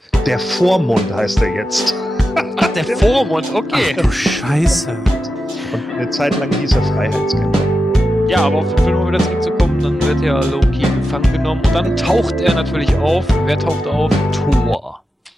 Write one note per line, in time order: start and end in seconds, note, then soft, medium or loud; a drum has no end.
0.13 1.37 G3 medium
0.13 1.37 B3 medium
0.13 1.38 F#4 medium
0.13 1.36 A4 medium
0.13 kick medium
0.13 closed hi-hat medium
0.55 closed hi-hat medium
0.96 snare medium
0.96 closed hi-hat medium
1.17 closed hi-hat soft
1.36 1.77 B3 soft
1.36 1.79 F#4 soft
1.36 1.78 A4 soft
1.36 kick medium
1.36 closed hi-hat medium
1.77 2.58 G3 medium
1.77 2.60 B3 medium
1.77 2.61 F#4 medium
1.77 2.62 A4 medium
1.77 closed hi-hat medium
2.19 kick medium
2.19 closed hi-hat medium
2.59 3.01 G3 medium
2.59 3.02 B3 medium
2.59 2.99 F#4 medium
2.59 snare medium
2.59 closed hi-hat medium
2.63 3.03 A4 medium
3.00 4.66 C4 medium
3.00 4.63 E4 medium
3.00 kick medium
3.00 closed hi-hat medium
3.04 4.70 D3 medium
3.04 4.67 F3 medium
3.43 closed hi-hat medium
3.83 closed hi-hat medium
4.04 kick medium
4.25 snare loud
4.25 closed hi-hat medium
4.46 closed hi-hat soft
4.65 5.06 F3 soft
4.65 5.07 C4 soft
4.65 5.07 E4 soft
4.65 kick medium
4.65 closed hi-hat medium
5.06 5.88 D3 medium
5.06 5.88 F3 medium
5.06 5.90 C4 medium
5.06 kick medium
5.06 snare soft
5.06 closed hi-hat medium
5.10 5.91 E4 medium
5.49 closed hi-hat medium
5.88 9.38 D3 medium
5.88 6.71 F3 medium
5.88 6.72 C4 medium
5.88 6.73 E4 medium
6.31 snare medium
6.51 snare medium
6.71 7.21 G1 medium
6.71 7.13 G3 medium
6.71 7.13 B3 medium
6.71 7.14 F#4 medium
6.71 7.10 A4 medium
6.71 kick medium
6.71 closed hi-hat medium
7.11 7.97 G4 loud
7.11 7.53 A4 soft
7.11 closed hi-hat medium
7.16 7.53 B3 soft
7.33 7.50 A1 medium
7.53 7.87 G1 medium
7.53 7.95 G3 medium
7.53 7.95 B3 medium
7.53 7.92 A4 medium
7.53 snare loud
7.53 closed hi-hat medium
7.94 8.28 A1 medium
7.94 8.35 B3 soft
7.94 8.37 F#4 soft
7.94 8.36 A4 soft
7.94 8.38 A4 medium
7.94 kick medium
7.94 closed hi-hat medium
8.35 8.69 G2 medium
8.35 8.77 G3 soft
8.35 8.78 B3 medium
8.35 8.77 F#4 medium
8.35 8.75 A4 medium
8.35 9.21 B4 loud
8.35 snare soft
8.35 closed hi-hat medium
8.76 9.43 E2 medium
8.76 9.18 F#4 soft
8.76 9.18 A4 soft
8.76 kick medium
8.76 closed hi-hat medium
8.80 9.17 B3 soft
9.17 9.59 G3 medium
9.17 9.60 B3 medium
9.17 9.60 F#4 medium
9.17 9.62 A4 loud
9.17 9.61 A4 medium
9.17 snare loud
9.17 closed hi-hat medium
9.60 9.93 D2 medium
9.60 9.99 F3 soft
9.60 10.01 C4 soft
9.60 11.25 F4 medium
9.60 kick medium
9.60 closed hi-hat medium
9.80 closed hi-hat soft
10.00 10.50 D2 medium
10.00 10.41 D3 medium
10.00 10.42 F3 medium
10.00 10.42 C4 medium
10.00 closed hi-hat medium
10.42 10.82 F3 soft
10.42 10.83 C4 soft
10.42 closed hi-hat medium
10.62 10.79 B1 medium
10.62 kick medium
10.82 11.16 C2 medium
10.82 11.24 D3 medium
10.82 11.24 F3 medium
10.82 11.24 C4 medium
10.82 snare loud
10.82 closed hi-hat medium
11.04 closed hi-hat soft
11.23 11.57 B1 medium
11.23 11.65 C4 soft
11.23 11.64 E4 medium
11.23 kick medium
11.23 closed hi-hat medium
11.27 11.64 F3 soft
11.63 12.07 A1 medium
11.63 12.05 D3 medium
11.63 12.06 F3 medium
11.63 12.07 C4 medium
11.63 12.04 E4 medium
11.63 11.84 E5 medium
11.63 kick loud
11.63 closed hi-hat medium
11.85 12.05 F4 medium
11.85 12.05 D5 medium
12.05 12.39 D2 medium
12.05 12.48 C4 soft
12.05 12.47 E4 medium
12.05 12.26 E4 medium
12.05 12.25 C5 medium
12.05 closed hi-hat medium
12.10 12.47 F3 soft
12.27 13.26 C4 medium
12.27 13.25 A4 medium
12.47 12.80 C2 medium
12.47 12.88 D3 medium
12.47 12.89 F3 medium
12.47 12.88 C4 medium
12.47 12.86 E4 medium
12.47 snare loud
12.47 closed hi-hat medium
12.87 13.21 F1 medium
12.87 13.28 F3 soft
12.87 13.29 C4 soft
12.87 13.29 E4 medium
12.87 kick medium
12.87 closed hi-hat medium
13.09 closed hi-hat soft
13.29 13.79 G1 medium
13.29 13.70 G3 medium
13.29 13.71 B3 medium
13.29 13.71 F#4 medium
13.29 13.69 A4 medium
13.29 kick medium
13.29 closed hi-hat medium
13.69 14.12 F#4 medium
13.69 14.12 A4 medium
13.69 closed hi-hat medium
13.74 14.11 B3 soft
13.92 14.08 A1 medium
14.11 14.45 G1 medium
14.11 14.53 G3 medium
14.11 14.53 B3 medium
14.11 14.53 F#4 medium
14.11 14.51 A4 medium
14.11 snare loud
14.11 closed hi-hat medium
14.32 closed hi-hat soft
14.52 14.75 A1 medium
14.52 14.75 F#4 soft
14.52 14.75 A4 medium
14.52 kick medium
14.52 closed hi-hat medium
14.56 14.75 B3 soft